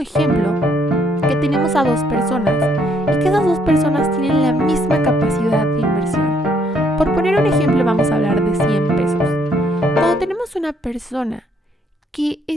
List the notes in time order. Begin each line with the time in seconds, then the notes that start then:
0.15 D3 D4 D5
0.30 F3 F4 A4
0.62 D3 D4 D5
0.91 F3 F4 A4
1.22 D3 D4 D5
1.53 G3 G4 B4
1.84 D#3 D#4 D#5
2.14 G3 G4 A#4
2.47 D3 D4 D5
2.62 D3 D4 D5
2.78 F#3 F#4 A4
3.07 D3 D4 D5
3.37 F#3 F#4 A4
3.67 D#3 D#4 D#5
3.98 G3 G4 A#4
4.29 D#3 D#4 D#5
4.59 F#3 F#4 A4
4.90 D3 D4 D5
5.06 D3 D4 D5
5.22 F3 F4 A4
5.52 D3 D4 D5
5.83 F3 F4 G4
6.13 D#3 D#4 D#5
6.45 G3 G4 A#4
6.75 D#3 D#4 D#5
7.06 F#3 F#4 A4
7.37 D3 D4 D5
7.52 D3 D4 D5
7.68 F3 F4 A4
7.98 D3 D4 D5
8.29 F3 F4 A4
8.60 D3 D4 D5
8.89 F3 F4 A4
9.20 D3 D4 D5
9.52 F3 F4 A4
9.82 D3 D4 D5
9.96 A#3 F4 A4 A#4 C5 D5